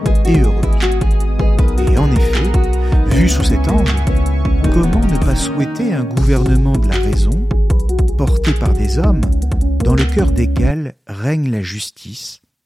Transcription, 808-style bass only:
X:1
M:4/4
L:1/16
Q:1/4=157
K:B
V:1 name="808-style bass" clef=bass
G,,,3 G,,,3 G,,,4 G,,,4 G,,,2 | B,,,3 B,,,3 B,,,2 A,,,2 B,,,4 B,,,2 | C,,3 C,,3 C,,4 C,,4 C,,2 | D,,,3 D,,,3 D,,,2 z8 |
G,,,3 G,,,3 G,,,4 G,,,4 G,,,2 | B,,,3 B,,,3 B,,,2 A,,,2 B,,,4 B,,,2 | C,,3 C,,3 C,,4 C,,4 C,,2 |]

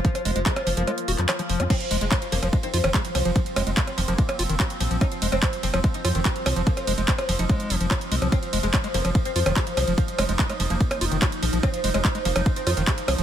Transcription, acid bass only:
X:1
M:4/4
L:1/16
Q:1/4=145
K:Fm
V:1 name="Acid bass" clef=bass
F, z A, A, F, z F, F, A, z _G F, F, F, F, F | F, z A, A, A, z F, F, A, z F E, _G z F, F, | F, z A, A, A, z F, F, A, z F E, _G z F, F, | F, z A, A, A, z F, F, A, z F E, _G z F, F, |
F, z A, A, A, z F, F, A,2 F, F, F z A, F, | F, z A, A, A, A, F, F, z2 F E, _G z F, F, | F, z A, A, A, A, F, F, z2 F E, _G z F, F, | F, z A, A, A, A, F, F, z2 F E, _G z F, F, |]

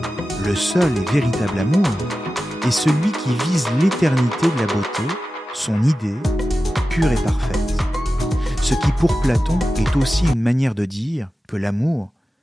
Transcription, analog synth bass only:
X:1
M:4/4
L:1/16
Q:"Swing 16ths" 1/4=116
K:E
V:1 name="Analog synth bass" clef=bass
z2 E,,, z3 E,,, z3 E,,, E,,, z2 G,,, z | z2 G,,, z3 G,,, z3 G,,, G,,, z2 G,,, z | z2 G,,, z3 G,,, z8 z | z2 E,,, z3 E,,, z3 E,,, E,,, z2 E,,, z |
z2 E,,, z3 E,,, z3 E,,, E,,, z2 G,,, z |]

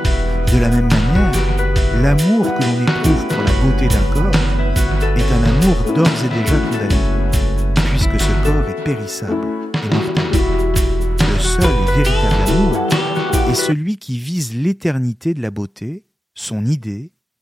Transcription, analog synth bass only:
X:1
M:4/4
L:1/8
Q:"Swing 16ths" 1/4=70
K:Edor
V:1 name="Analog synth bass" clef=bass
E,,,3 F,,,2 z3 | F,,,3 G,,,2 E,,, z2 | F,,,3 G,,, z4 | E,,,3 F,,,2 D,,, z2 |]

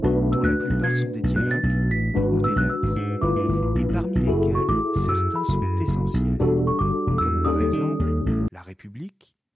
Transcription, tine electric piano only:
X:1
M:4/4
L:1/8
Q:1/4=113
K:Bdor
V:1 name="Tine electric piano"
[A,DFB]8 | [G,DFB]4 [A,E=FB]4 | [EFGA]8 | [=G,DFA]4 [G,C^DA]4 |]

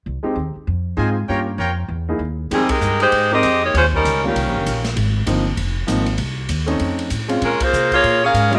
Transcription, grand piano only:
X:1
M:4/4
L:1/8
Q:"Swing" 1/4=196
K:Fm
V:1 name="Grand piano"
z [A,CEG] z4 [A,CEF] z | [B,DFG] z4 [^A,^D=E^G] z2 | [A,CEG] z4 [A,CEB] z2 | z3 [G,B,DF] z4 |
z2 [F,B,CE] z3 [F,B,CE] z | z3 [=A,CDE]3 z [_A,CDF] | z6 z [G,B,DF] |]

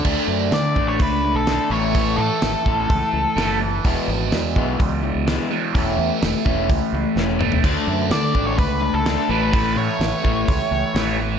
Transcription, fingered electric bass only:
X:1
M:4/4
L:1/16
Q:1/4=127
K:A
V:1 name="Fingered electric bass" clef=bass
D,, z F,,2 D,2 A,,,2 C,,3 B,,,2 z A,,,2- | A,,,2 A,, z A,,, z A,,,2 C,, z C,, z F,,,4 | E,,, z G,,,2 E,,2 B,,,2 C,,3 C,,2 z3 | E,,,2 E,, z E,,, z E,,,2 C,, z C,, z E,,,4 |
D,, z F,,2 D,2 A,,,2 C,,3 C,,2 z A,,,2- | A,,,2 A,, z A,,, z A,,,2 C,, z C,, z A,,,4 |]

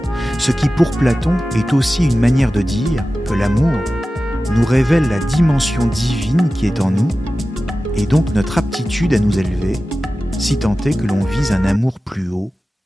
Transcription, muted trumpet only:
X:1
M:4/4
L:1/8
Q:"Swing 16ths" 1/4=102
K:Bbm
V:1 name="Muted trumpet"
A3 G F3 z | z3 c B3 A | A2 F2 z4 | z8 |
z6 B2 |]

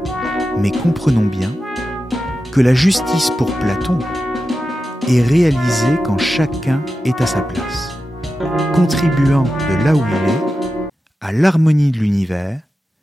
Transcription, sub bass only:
X:1
M:4/4
L:1/8
Q:1/4=88
K:Ebm
V:1 name="Sub bass" clef=bass
^D,,,3 z2 B,,,3- | B,,, z B,,,2 ^D,,, z2 A,,, | E,,,3 z2 B,,,3- | B,,, z B,,,2 B,,, z2 E,,, |]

